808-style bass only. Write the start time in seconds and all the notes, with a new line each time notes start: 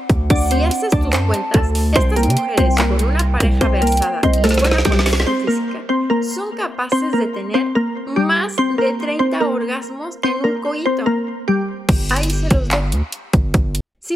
0.09 D2
0.30 D2
0.92 D2
1.13 F#2
1.54 D2
1.96 C2
2.27 C3
2.58 C2
3.40 C2
3.61 C2
4.23 C2
4.85 C2
11.89 G1
12.51 G1
12.92 D2
13.33 G1
13.54 G1